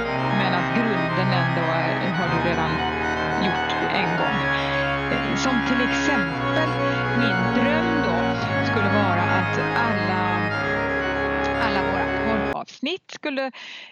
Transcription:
<<
  \new Staff \with { instrumentName = "Pipe organ" } { \time 4/4 \key aes \major \tempo 4 = 116 << { ees''16 c''16 aes''16 ees''16 c''16 ees''16 aes'16 ees''16 c''16 ees''16 aes''16 ees''16 c''16 ees''16 aes'16 ees''16 | \key des \major ges''16 c''16 aes''16 ges''16 c''16 ges''16 aes'16 ges''16 c''16 ges''16 aes''16 ges''16 c''16 ges''16 aes'16 ges''16 | f''16 des''16 aes''16 f''16 des''16 f''16 aes'16 f''16 des''16 f''16 aes''16 f''16 des''16 f''16 aes'16 f''16 | f''16 des''16 aes''16 f''16 des''16 f''16 aes'16 f''16 ges''16 des''16 ges''16 des''16 ges'16 ges''16 ges'16 ges''16 |
f''16 des''16 aes''16 f''16 des''16 f''16 aes'16 f''16 ees''16 c''16 aes''16 ees''16 c''16 ees''16 aes'16 ees''16 | f''16 aes'16 bes'16 aes'16 ges'16 aes'16 aes,16 aes'16 f''16 aes'16 bes'16 aes'16 ges'16 aes'16 aes,16 aes'16 | } \\ { \tuplet 3/2 { c8 ees'8 r8 ees'8 r8 ees'8 c8 c'8 r8 ees'8 r8 ees'8 } | \tuplet 3/2 { ees,8 ees'8 r8 ees'8 r8 ees'8 ees8 ees'8 r8 ees'8 r8 ees'8 } | des2 aes8 r4. | \tuplet 3/2 { ces8 des'8 r8 des'8 r8 des'8 bes,8 des'8 r8 des'8 r8 des'8 } |
\tuplet 3/2 { aes,8 des'8 r8 des'8 r8 des'8 aes,8 ees'8 r8 ees'8 r8 ees'8 } | des,2 aes,16 r4. r16 | } >> }
  \new Staff \with { instrumentName = "Pipe organ" } { \clef bass \time 4/4 \key aes \major c,2 c,2 | \key des \major ees,,1 | des,1 | ces,2 bes,,2 |
aes,,2 aes,,2 | des,,1 | }
>>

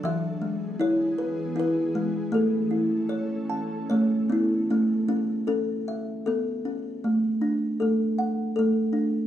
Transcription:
<<
  \new Staff \with { instrumentName = "Kalimba" } { \time 3/4 \key a \major \tempo 4 = 78 << { e8 gis8 e'8 b'8 e'8 gis8 | a8 e'8 cis''8 a''8 cis''8 e'8 | a4 a'8 e''8 a'8 cis'8 | a8 d'8 a'8 fis''8 a'8 d'8 | } \\ { e''4 cis''4 b'4 | a'2 a8 b8 | cis'8 cis'8 cis'4 b4 | r4 a4 a4 | } >> }
  \new Staff \with { instrumentName = "Ambient pad" } { \time 3/4 \key a \major << { <b gis'>2. | <cis' a'>2. | r2. | r2. | } \\ { e2.~ | e2. | r2. | r2. | } >> }
>>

